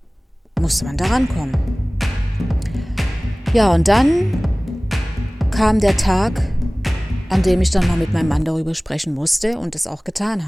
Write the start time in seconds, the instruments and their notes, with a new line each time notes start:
0.57 sub bass G#1, kick
0.82 high conga
0.95 sub bass G#1
1.05 kick, clap
1.29 sub bass G#1, high conga
1.54 kick
1.67 high conga
1.78 sub bass G#1
1.91 sub bass F#1
2.02 kick, clap, high conga
2.26 sub bass G#1
2.40 high conga, low conga
2.51 kick
2.75 high conga
2.88 sub bass G#1
2.99 kick, clap
3.23 sub bass G#1, high conga
3.47 kick, clap
3.62 high conga
3.72 sub bass D#2
3.85 sub bass G#1
3.95 kick, clap, high conga
4.20 sub bass G#2
4.33 sub bass G#1, high conga, low conga
4.44 sub bass G#1, kick
4.68 high conga
4.82 sub bass G#1
4.92 kick, clap
5.17 sub bass G#1, high conga
5.41 kick
5.54 high conga
5.65 sub bass G#1
5.79 sub bass F#1
5.89 kick, clap, high conga
6.13 sub bass G#1
6.27 high conga, low conga
6.38 kick
6.62 high conga
6.76 sub bass G#1
6.86 kick, clap
7.10 sub bass G#1, high conga
7.34 kick, clap
7.48 high conga
7.59 sub bass C#2
7.83 sub bass G#2, kick, clap, high conga
8.07 sub bass G#2
8.21 high conga, low conga
8.31 sub bass E1, kick